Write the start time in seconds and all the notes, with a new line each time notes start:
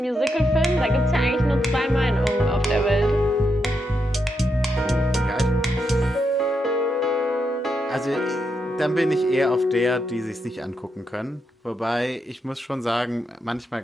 0.15 D#5
0.27 finger snap
0.39 B1
0.52 B1
0.64 finger snap
0.77 B3 D#4 A#4
0.90 B1
1.14 B3 D#4 A#4 B4
1.39 B1 A#4
1.64 B1, finger snap
1.77 B3 D#4 A#4
1.89 B1 A#4
2.02 B3 D#4 A#4
2.15 B4
2.27 finger snap
2.39 G#1 B3 F#4 G#4
2.52 G#1
2.64 B3 F#4 G#4, finger snap
2.89 G#1 G#4
3.02 B3 F#4 G#4
3.39 G#1
3.64 G#1 B3 F#4 B4, finger snap
3.89 G#1
4.14 D#5, closed hi-hat
4.27 finger snap
4.39 B1, closed hi-hat
4.52 B1
4.64 finger snap, closed hi-hat
4.77 B3 D#4 A#4
4.89 B1, closed hi-hat
5.14 B3 D#4 A#4 B4, closed hi-hat
5.39 B1 A#4, closed hi-hat
5.64 B1, finger snap, closed hi-hat
5.77 B3 D#4 A#4
5.89 B1 A#4, closed hi-hat
6.02 B3 D#4 A#4
6.15 C#5
6.39 C#4 E4 G#4
6.64 C#4 E4 G#4 A#4
6.89 B4
7.02 C#4 E4 G#4
7.64 C#4 E4 G#4
8.12 B3 D#4 F#4 A#4